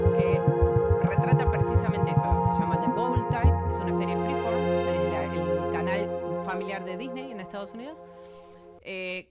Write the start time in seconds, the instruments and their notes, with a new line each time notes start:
Already playing: synth drone F2, ambient pad F3 F4 G#4 A#4, synth texture C5
0.05 analog synth bass G#2
0.19 analog synth bass F3
0.33 analog synth bass D#3
0.47 analog synth bass D#3
0.61 analog synth bass F2
0.75 analog synth bass C3
0.89 analog synth bass G#2
1.03 analog synth bass F3
1.18 analog synth bass D#3
1.32 analog synth bass D#3
1.46 analog synth bass F2
1.60 analog synth bass C3
1.74 analog synth bass G#2
1.88 analog synth bass F3
2.02 analog synth bass D#3
2.16 analog synth bass D#3
2.30 analog synth bass F2
2.45 analog synth bass C3
2.59 analog synth bass G#3
2.73 analog synth bass F3
2.87 analog synth bass C4
3.16 analog synth bass A#2
3.30 analog synth bass D#3
3.44 analog synth bass F2, synth drone F2, ambient pad F3 F4 G#4 C5